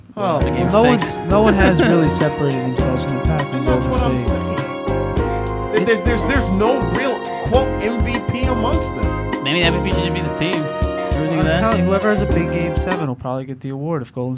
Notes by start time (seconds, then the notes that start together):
0.40 D#2 F#3 C#4 D#4 F4 F#4 G#4 A#4 C#5 F5 G#5, kick, closed hi-hat
0.71 closed hi-hat
0.87 muted clean electric guitar stroke
1.01 muted clean electric guitar stroke, cross-stick, closed hi-hat
1.17 muted clean electric guitar stroke
1.29 C#2 F#3 C#4 D#4 F4 A#4, kick, closed hi-hat
1.46 F#3 C#4 D#4 F4 F#4 A#4 C#5 F5
1.59 D#2 A#4 A#5, kick, closed hi-hat
1.76 muted clean electric guitar stroke
1.89 F#3 C#4 D#4 F4 F#4 A#4 C#5 F5, closed hi-hat
2.06 F2, muted clean electric guitar stroke
2.19 F#4 C#5 F5, cross-stick, closed hi-hat
2.35 muted clean electric guitar stroke
2.49 F#4 C#5 F5, closed hi-hat
2.65 muted clean electric guitar stroke
2.78 D#2 G3 C#4 D#4 F4 G4 C5 C#5 C#6, kick, closed hi-hat
3.08 muted fingered electric bass stroke, closed hi-hat
3.25 D#2, muted clean electric guitar stroke, kick
3.38 muted clean electric guitar stroke, cross-stick, closed hi-hat
3.54 muted clean electric guitar stroke
3.67 C#2 G3 C#4 D#4 F4 C5, kick, closed hi-hat
3.84 C#4 G4 C5
3.98 C#5 C#6, kick, closed hi-hat
4.13 muted clean electric guitar stroke
4.26 F2 G3 C#4 D#4 F4 G4 C5 C#5, kick, closed hi-hat
4.44 muted clean electric guitar stroke
4.57 C#4 G4 C5, cross-stick, closed hi-hat
4.74 muted clean electric guitar stroke
4.86 G1 G3 C#4 D#4 F4 G4 C5, closed hi-hat
5.03 muted clean electric guitar stroke
5.16 G#1 G#3 B3 F4 F#4 A#4 C5 F5 C6, kick, closed hi-hat
5.24 C4
5.34 cross-stick
5.47 closed hi-hat
5.63 muted clean electric guitar stroke
5.76 muted clean electric guitar stroke, cross-stick, closed hi-hat
5.92 muted clean electric guitar stroke
6.05 F#1 G#3 C4 F4 F#4 A#4, kick, closed hi-hat
6.21 G#3 C4 F4 F#4 A#4 C5 F5
6.36 G#1, kick, closed hi-hat
6.51 muted clean electric guitar stroke
6.64 G#3 C4 F4 F#4 A#4 C5 F5 A#5, closed hi-hat
6.81 A#1, muted clean electric guitar stroke
6.95 F#4 C5 F5, cross-stick, closed hi-hat
7.11 muted clean electric guitar stroke
7.25 F#4 C5 F5, closed hi-hat
7.41 muted clean electric guitar stroke
7.53 F1 G#3 C4 D#4 F4 G#4 C5 C6, kick, closed hi-hat
7.71 cross-stick
7.83 muted fingered electric bass stroke, closed hi-hat
8.00 F#1, muted clean electric guitar stroke, kick
8.14 muted clean electric guitar stroke, cross-stick, closed hi-hat
8.30 muted clean electric guitar stroke
8.42 F1 G#3 C4 D#4 F4 C5, kick, closed hi-hat
8.59 D#4 G#4 C5
8.73 kick, closed hi-hat
8.89 muted clean electric guitar stroke
9.01 G#1 G#3 C4 D#4 F4 G#4 C5, kick, closed hi-hat
9.19 muted clean electric guitar stroke
9.32 muted clean electric guitar stroke, cross-stick, closed hi-hat
9.48 muted clean electric guitar stroke
9.61 C#2 G#3 C4 D#4 F4 G#4 A#4 C5, open hi-hat
9.78 muted clean electric guitar stroke
9.91 D#2 F#3 C#4 D#4 F4 F#4 A#4 C#5 F5 A#5, kick, closed hi-hat
10.21 D#5, closed hi-hat
10.38 muted clean electric guitar stroke, muted fingered electric bass stroke
10.52 muted clean electric guitar stroke, cross-stick, closed hi-hat
10.68 muted clean electric guitar stroke
10.80 F#3 C#4 D#4 F4 A#4, kick, closed hi-hat
10.98 F#4 C#5 F5
11.12 C#5, kick, closed hi-hat
11.27 muted clean electric guitar stroke
11.41 C#2 F#4 C#5 F5, closed hi-hat
11.57 muted clean electric guitar stroke
11.70 F2 F#4 F#5, cross-stick, closed hi-hat
11.87 muted clean electric guitar stroke
12.01 F#4 C5 C#5 F5, closed hi-hat
12.17 C#2, muted clean electric guitar stroke
12.29 D#2 G3 C#4 D#4 F4 G4 C5 G5, kick, closed hi-hat
12.48 cross-stick
12.61 closed hi-hat
12.76 muted clean electric guitar stroke, muted fingered electric bass stroke, kick
12.90 G#4, muted clean electric guitar stroke, cross-stick, closed hi-hat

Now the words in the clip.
Oh, uh, the well, game Well, no six. one's no one has really separated themselves from the pack on And that's Golden what State. I'm saying. It- There's, there's there's no real quote MVP amongst them. Maybe the MVP should just be the team. Well, I'm that? telling you, whoever has a big game seven will probably get the award if Golden